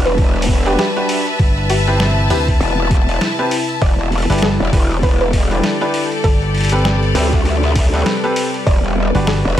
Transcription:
0.00 0.77 E1 loud
0.00 1.37 G3 medium
0.00 1.37 D4 medium
0.00 3.78 B4 medium
0.00 4.80 B4 medium
0.00 4.80 E5 medium
0.05 0.14 B4 medium
0.05 4.60 A5 loud
0.05 snare soft
0.05 open hi-hat soft
0.18 kick loud
0.18 open hi-hat soft
0.36 open hi-hat soft
0.42 open hi-hat medium
0.48 kick medium
0.66 0.91 D4 medium
0.66 0.91 F#4 medium
0.66 0.91 G4 medium
0.66 0.74 G4 medium
0.66 0.91 B4 medium
0.66 open hi-hat soft
0.79 0.90 G4 medium
0.79 snare loud
0.79 open hi-hat soft
0.96 1.23 D4 medium
0.96 1.23 F#4 medium
0.96 1.23 G4 medium
0.96 1.23 B4 loud
0.96 open hi-hat soft
1.09 open hi-hat medium
1.27 open hi-hat soft
1.39 2.28 G1 loud
1.39 3.79 C3 medium
1.39 6.20 E4 medium
1.39 kick loud
1.39 open hi-hat soft
1.57 open hi-hat soft
1.70 1.97 G4 medium
1.70 open hi-hat medium
1.87 2.27 C4 medium
1.87 2.27 E4 medium
1.87 2.27 G4 medium
1.87 2.27 B4 medium
1.87 open hi-hat soft
2.00 snare loud
2.00 open hi-hat soft
2.18 open hi-hat soft
2.30 2.58 D2 loud
2.30 2.49 C4 medium
2.30 2.49 E4 medium
2.30 2.49 G4 medium
2.30 2.79 G4 loud
2.30 2.49 B4 medium
2.30 open hi-hat medium
2.48 kick medium
2.48 open hi-hat soft
2.60 3.19 E1 medium
2.60 open hi-hat soft
2.79 open hi-hat soft
2.87 open hi-hat soft
2.91 kick loud
2.91 open hi-hat medium
2.97 open hi-hat soft
3.09 open hi-hat soft
3.21 snare loud
3.21 open hi-hat soft
3.39 3.53 C4 medium
3.39 3.53 E4 medium
3.39 3.53 G4 medium
3.39 3.53 B4 medium
3.39 open hi-hat soft
3.51 open hi-hat medium
3.69 open hi-hat soft
3.82 4.27 E1 loud
3.82 6.22 D3 medium
3.82 6.22 G3 medium
3.82 9.47 A4 medium
3.82 4.09 D5 medium
3.82 kick loud
3.82 open hi-hat soft
3.99 open hi-hat soft
4.12 open hi-hat soft
4.18 open hi-hat soft
4.22 open hi-hat soft
4.30 4.57 G1 loud
4.30 4.70 D4 medium
4.30 4.70 E4 medium
4.30 4.70 G4 medium
4.30 4.70 B4 medium
4.30 open hi-hat medium
4.32 open hi-hat medium
4.38 open hi-hat medium
4.42 4.70 A4 loud
4.42 snare loud
4.42 open hi-hat soft
4.60 4.71 E1 loud
4.60 9.59 D5 medium
4.60 open hi-hat soft
4.72 5.62 E1 loud
4.72 4.92 D4 medium
4.72 4.92 E4 medium
4.72 4.92 G4 medium
4.72 4.92 B4 medium
4.72 kick loud
4.72 open hi-hat medium
4.91 9.59 G4 medium
4.91 snare soft
4.91 open hi-hat soft
5.03 5.15 B4 medium
5.03 kick loud
5.03 open hi-hat soft
5.21 5.29 B4 medium
5.21 open hi-hat soft
5.33 kick medium
5.33 open hi-hat medium
5.51 5.76 D4 medium
5.51 5.76 E4 medium
5.51 5.76 G4 medium
5.51 5.76 B4 medium
5.51 open hi-hat soft
5.64 snare loud
5.64 open hi-hat soft
5.81 6.07 D4 medium
5.81 6.07 E4 medium
5.81 6.07 G4 medium
5.81 6.07 B4 loud
5.81 open hi-hat soft
5.94 open hi-hat medium
6.12 open hi-hat soft
6.24 7.13 G1 loud
6.24 8.64 C3 medium
6.24 9.59 G3 medium
6.24 6.52 A4 medium
6.24 9.59 B4 medium
6.24 kick loud
6.24 open hi-hat soft
6.42 open hi-hat soft
6.55 open hi-hat soft
6.58 open hi-hat soft
6.61 open hi-hat soft
6.64 open hi-hat medium
6.69 7.12 C4 medium
6.69 7.12 G4 medium
6.69 7.12 A4 medium
6.69 7.12 B4 medium
6.69 open hi-hat medium
6.72 open hi-hat soft
6.79 open hi-hat soft
6.82 7.33 G4 medium
6.82 snare loud
6.82 open hi-hat soft
6.85 open hi-hat soft
6.89 open hi-hat soft
6.94 open hi-hat soft
6.98 open hi-hat soft
7.03 open hi-hat soft
7.15 8.04 D2 loud
7.15 7.34 C4 medium
7.15 7.34 G4 medium
7.15 7.34 A4 medium
7.15 7.34 B4 medium
7.15 open hi-hat medium
7.33 kick medium
7.33 open hi-hat soft
7.45 open hi-hat soft
7.63 open hi-hat soft
7.76 kick loud
7.76 open hi-hat medium
7.93 8.18 C4 medium
7.93 8.18 G4 medium
7.93 8.18 A4 medium
7.93 8.18 B4 medium
7.93 open hi-hat soft
8.06 snare loud
8.06 open hi-hat soft
8.24 8.50 C4 medium
8.24 8.50 G4 medium
8.24 8.50 A4 medium
8.24 8.50 B4 loud
8.24 open hi-hat soft
8.36 open hi-hat medium
8.54 open hi-hat soft
8.66 9.12 E1 medium
8.66 9.59 D3 medium
8.66 9.59 B4 medium
8.66 8.94 D5 medium
8.66 kick loud
8.66 open hi-hat soft
8.84 open hi-hat soft
9.15 9.42 G1 loud
9.15 9.55 D4 medium
9.15 9.55 F#4 medium
9.15 9.55 G4 medium
9.15 9.55 B4 medium
9.15 open hi-hat soft
9.27 9.55 A4 medium
9.27 snare loud
9.27 open hi-hat soft
9.45 9.56 E1 loud
9.45 9.59 E5 medium
9.45 open hi-hat soft

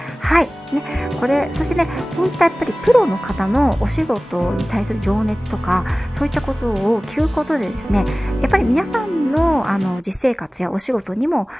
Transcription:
0.00 0.20 C3 medium
0.00 0.20 A3 medium
0.00 0.20 B3 medium
0.00 0.20 D#4 medium
0.08 snare soft
0.24 3.68 D3 medium
0.24 1.96 G3 medium
0.24 1.96 A3 medium
0.24 1.96 F#5 medium
0.24 kick loud
0.24 open hi-hat medium
0.67 ride medium
0.89 1.94 D4 medium
0.89 1.95 F#4 medium
0.94 1.51 E2 medium
0.94 1.97 G4 medium
0.99 1.98 B4 loud
1.11 snare loud
1.11 ride medium
1.54 1.94 B1 medium
1.54 snare loud
1.54 ride medium
1.96 3.70 F#3 medium
1.96 2.25 C4 medium
1.96 3.70 C4 medium
1.96 2.26 E4 medium
1.96 3.70 E4 loud
1.96 2.27 F#4 medium
1.96 snare medium
1.96 ride medium
2.01 2.28 A4 loud
2.11 snare medium
2.11 ride medium
2.24 snare medium
2.24 ride medium
2.33 snare medium
2.33 ride medium
2.68 snare soft
2.68 ride medium
2.85 snare loud
2.85 ride medium
3.29 3.52 D2 medium
3.29 snare soft
3.29 ride medium
3.55 3.70 D2 medium
3.55 ride soft
3.71 3.95 A1 loud
3.71 7.16 C3 medium
3.71 10.00 A3 medium
3.71 7.16 B3 medium
3.71 kick loud
3.71 ride medium
4.00 snare medium
4.16 snare soft
4.16 ride medium
4.39 4.99 A1 medium
4.39 4.62 C4 loud
4.39 4.62 E4 medium
4.39 4.63 G4 medium
4.44 4.64 B4 loud
4.59 snare loud
4.59 ride medium
5.02 6.73 E1 medium
5.02 kick medium
5.02 ride medium
5.28 ride soft
5.46 ride medium
5.72 ride soft
5.89 kick medium
5.89 ride medium
6.17 snare medium
6.32 snare loud
6.32 ride medium
6.76 snare soft
6.76 ride medium
7.04 snare soft
7.19 10.00 F#3 medium
7.19 10.00 B3 medium
7.19 kick loud
7.19 open hi-hat medium
7.63 ride medium
7.84 10.00 B3 medium
7.84 10.00 D4 medium
7.90 8.47 G1 medium
7.90 10.00 F#4 medium
7.90 10.00 B4 loud
8.06 snare loud
8.06 ride medium
8.50 8.89 D2 medium
8.50 kick loud
8.50 ride medium
8.93 ride medium
9.37 kick loud
9.37 ride medium
9.65 snare soft
9.80 snare soft
9.80 ride medium

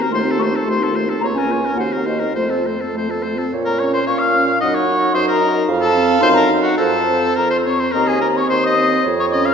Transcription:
0.00 0.11 C4 medium
0.00 0.11 F#4 soft
0.00 0.14 A#4 soft
0.00 0.11 A#5 medium
0.11 0.60 D#2 medium
0.11 0.25 A3 medium
0.11 0.26 F4 medium
0.11 0.32 C5 medium
0.11 0.18 C6 medium
0.24 0.40 C4 soft
0.24 0.41 D#4 soft
0.31 0.44 A4 soft
0.38 0.53 A3 soft
0.38 0.54 F4 medium
0.38 0.45 C#6 medium
0.43 0.58 C5 soft
0.51 0.64 C4 soft
0.51 0.67 D#4 soft
0.56 0.68 A4 soft
0.65 1.15 D#2 medium
0.65 0.81 A3 medium
0.65 0.83 F4 soft
0.65 0.93 C6 medium
0.70 0.85 C5 soft
0.80 0.95 C4 soft
0.80 0.96 D#4 soft
0.80 0.97 A4 soft
0.93 1.08 A3 soft
0.93 1.10 F4 soft
0.93 1.11 C5 soft
1.07 1.21 C4 soft
1.07 1.21 D#4 soft
1.07 1.23 A4 soft
1.20 1.71 C#2 medium
1.20 1.35 A#3 soft
1.20 1.38 F4 soft
1.20 1.26 A#5 medium
1.24 1.40 C#5 soft
1.34 1.50 C#4 soft
1.34 1.52 C#4 soft
1.34 1.76 G#5 medium
1.38 1.53 A#4 soft
1.49 1.64 A#3 soft
1.49 1.64 F4 soft
1.49 1.67 C#5 soft
1.62 1.75 C#4 soft
1.62 1.76 C#4 soft
1.62 1.79 A#4 soft
1.75 2.28 D#2 medium
1.75 1.91 A#3 soft
1.75 1.93 F#4 soft
1.75 1.83 F#5 medium
1.79 1.94 C5 soft
1.90 2.08 C4 soft
1.90 2.08 D#4 soft
1.90 2.08 A#4 soft
2.05 2.23 A#3 soft
2.05 2.23 F#4 soft
2.05 2.21 C5 soft
2.05 2.34 D#5 medium
2.20 2.35 C4 soft
2.20 2.36 D#4 soft
2.20 2.35 A#4 soft
2.35 2.79 F2 soft
2.35 2.50 A3 soft
2.35 2.53 F4 soft
2.35 2.52 C5 soft
2.35 2.94 C5 medium
2.49 2.65 C4 soft
2.49 2.68 A4 soft
2.64 2.80 A3 soft
2.64 2.83 F4 soft
2.64 2.83 C5 soft
2.78 2.92 C4 soft
2.78 2.95 A4 soft
2.93 3.46 F2 soft
2.93 3.11 A3 soft
2.93 3.11 F4 soft
2.93 3.12 C5 soft
3.09 3.24 C4 soft
3.09 3.27 A4 soft
3.09 3.24 A4 soft
3.22 3.39 A3 soft
3.22 3.41 F4 soft
3.22 3.40 C5 soft
3.37 3.52 C4 soft
3.37 3.52 A4 soft
3.37 3.53 A4 soft
3.53 4.01 A#2 medium
3.53 4.09 C#5 medium
3.65 3.81 A#4 medium
3.65 3.73 A#5 medium
3.79 4.33 C#4 soft
3.79 3.93 C#5 medium
3.79 3.85 C#6 medium
3.93 4.06 C5 medium
3.93 4.00 C6 medium
4.06 4.55 A#2 medium
4.06 4.20 C#5 medium
4.06 4.63 F5 medium
4.06 4.23 C#6 medium
4.19 4.60 F5 medium
4.19 4.61 F6 medium
4.36 4.62 C#4 soft
4.60 5.09 F#2 medium
4.60 4.88 D#4 medium
4.60 4.76 D#5 medium
4.60 5.16 F#5 medium
4.60 4.67 D#6 medium
4.74 5.14 C#5 medium
4.74 5.14 C#6 medium
4.89 5.40 D#4 medium
5.13 5.62 F#2 medium
5.13 5.27 C5 medium
5.13 5.52 D#5 medium
5.13 5.26 C6 medium
5.27 5.67 A#4 medium
5.27 5.67 A#5 medium
5.42 5.68 D#4 medium
5.68 6.16 F2 medium
5.68 6.77 F5 loud
5.80 6.19 A4 medium
5.80 6.22 A5 loud
5.95 6.21 C4 medium
6.21 6.72 F#2 medium
6.21 6.49 D#4 medium
6.21 6.29 C5 loud
6.21 6.36 C6 loud
6.34 6.49 A#4 medium
6.34 6.63 A#5 loud
6.49 6.78 D#4 medium
6.62 6.77 F#4 medium
6.62 6.79 F#5 medium
6.77 7.31 F2 medium
6.77 7.38 A4 medium
6.77 7.65 C5 medium
6.77 7.36 A5 loud
7.09 7.66 C4 medium
7.36 7.88 F2 medium
7.36 7.50 A#4 medium
7.36 7.51 A#5 medium
7.50 7.57 C5 medium
7.50 7.58 C6 medium
7.66 7.94 C4 soft
7.66 7.81 C#5 medium
7.66 7.81 C#6 medium
7.80 7.94 C5 medium
7.80 7.94 C6 medium
7.92 8.44 D#2 medium
7.92 8.22 C4 medium
7.92 8.08 A#4 medium
7.92 8.47 D#5 medium
7.92 8.10 A#5 medium
8.07 8.20 G#4 medium
8.07 8.23 G#5 medium
8.21 8.77 C4 medium
8.21 8.28 A#4 medium
8.21 8.38 A#5 medium
8.37 8.49 C#5 medium
8.37 8.51 C#6 medium
8.49 8.99 D#2 medium
8.49 9.06 C5 medium
8.49 8.64 C5 medium
8.49 8.65 C6 medium
8.64 9.05 D#5 medium
8.64 9.05 D#6 medium
8.78 9.05 C4 medium
9.04 9.53 F2 medium
9.04 9.53 C#5 medium
9.19 9.26 C#5 medium
9.19 9.34 C#6 medium
9.32 9.53 C#4 medium
9.32 9.47 D#5 medium
9.32 9.46 D#6 loud
9.45 9.53 F5 medium
9.45 9.52 F6 medium

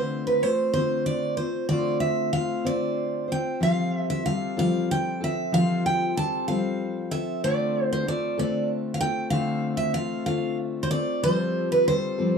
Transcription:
0.00 0.44 D3 medium
0.00 0.43 A3 medium
0.00 0.44 C4 medium
0.00 0.44 F4 medium
0.00 0.25 C5 medium
0.00 0.45 C5 medium
0.27 0.43 B4 medium
0.43 0.76 A3 medium
0.43 0.75 C4 medium
0.43 0.74 F4 medium
0.43 0.72 C5 medium
0.43 0.73 C5 medium
0.74 1.40 D3 soft
0.74 1.70 A3 soft
0.74 1.41 C4 medium
0.74 1.39 F4 medium
0.74 1.06 C5 medium
0.74 1.37 C5 medium
1.06 1.37 D5 medium
1.37 1.70 F4 soft
1.37 1.68 C5 medium
1.37 1.70 C5 soft
1.41 1.69 C4 soft
1.69 2.34 D3 medium
1.69 2.33 A3 medium
1.69 2.34 C4 medium
1.69 2.35 F4 medium
1.69 2.36 C5 medium
1.69 2.00 D5 medium
2.00 2.32 E5 medium
2.33 2.65 A3 medium
2.33 2.64 C4 medium
2.33 2.64 F4 medium
2.33 2.63 C5 medium
2.33 2.66 F5 medium
2.64 3.30 D3 medium
2.64 3.60 A3 soft
2.64 3.30 C4 medium
2.64 3.29 F4 medium
2.64 3.27 C5 medium
2.64 3.26 D5 medium
3.28 3.60 C4 soft
3.28 3.60 F4 soft
3.28 3.61 C5 soft
3.32 3.62 G5 medium
3.60 4.28 F3 medium
3.60 4.24 G3 medium
3.60 4.25 C4 medium
3.60 4.27 F4 medium
3.60 4.27 A4 medium
3.60 3.96 F5 medium
3.96 4.07 E5 medium
4.10 4.25 E5 medium
4.25 4.57 G3 soft
4.25 4.56 C4 medium
4.25 4.56 F4 medium
4.25 4.55 A4 medium
4.25 4.58 F5 medium
4.57 5.52 F3 medium
4.57 5.21 G3 medium
4.57 5.22 C4 medium
4.57 5.22 F4 medium
4.57 5.20 A4 medium
4.57 4.91 F5 medium
4.91 5.23 G5 medium
5.20 5.52 C4 soft
5.20 5.52 F4 soft
5.20 5.52 A4 soft
5.20 5.54 E5 medium
5.52 6.18 F3 medium
5.52 6.14 G3 medium
5.52 6.16 C4 medium
5.52 6.16 F4 medium
5.52 6.17 A4 medium
5.52 5.83 F5 medium
5.86 6.17 G5 medium
6.15 6.47 G3 soft
6.15 6.48 C4 medium
6.15 6.47 F4 medium
6.15 6.47 A4 medium
6.15 6.47 A5 medium
6.48 7.43 F3 soft
6.48 7.12 G3 medium
6.48 7.14 C4 medium
6.48 7.13 F4 medium
6.48 7.11 A4 medium
6.48 7.11 F5 medium
7.11 7.43 C4 soft
7.11 7.44 F4 soft
7.11 7.43 A4 soft
7.11 7.41 E5 medium
7.44 8.07 D3 medium
7.44 8.06 A3 medium
7.44 8.07 C4 medium
7.44 8.07 F4 medium
7.44 8.08 A4 medium
7.44 7.92 D5 medium
7.93 8.07 C5 medium
8.06 8.38 A3 soft
8.06 8.37 C4 medium
8.06 8.37 F4 medium
8.06 8.36 A4 medium
8.06 8.38 D5 medium
8.38 9.02 D3 soft
8.38 9.32 A3 medium
8.38 9.03 C4 medium
8.38 9.02 F4 medium
8.38 9.01 A4 medium
8.38 8.68 D5 medium
8.94 9.00 F5 medium
9.01 9.32 C4 soft
9.01 9.33 F4 soft
9.01 9.33 A4 soft
9.01 9.30 G5 medium
9.30 9.96 D3 medium
9.30 9.95 A3 medium
9.30 9.96 C4 medium
9.30 9.97 F4 medium
9.30 9.97 A4 medium
9.30 9.76 F5 medium
9.77 9.94 E5 medium
9.94 10.27 A3 soft
9.94 10.26 C4 medium
9.94 10.26 F4 medium
9.94 10.25 A4 medium
9.94 10.25 F5 medium
10.26 10.92 D3 soft
10.26 11.24 A3 medium
10.26 10.93 C4 medium
10.26 10.92 F4 medium
10.26 10.91 A4 medium
10.26 10.57 F5 medium
10.83 10.90 C5 medium
10.91 11.23 C4 soft
10.91 11.24 F4 soft
10.91 11.24 A4 soft
10.91 11.23 D5 medium
11.23 11.90 F3 medium
11.23 11.86 G3 medium
11.23 11.88 C4 medium
11.23 11.89 F4 medium
11.23 11.89 A4 medium
11.23 11.68 C5 medium
11.72 11.87 B4 medium
11.87 12.18 G3 soft
11.87 12.18 C4 medium
11.87 12.17 F4 medium
11.87 12.17 A4 medium
11.87 12.38 C5 medium
12.18 12.38 F3 medium
12.18 12.38 G3 medium
12.18 12.38 C4 medium
12.18 12.38 F4 medium
12.18 12.38 A4 medium

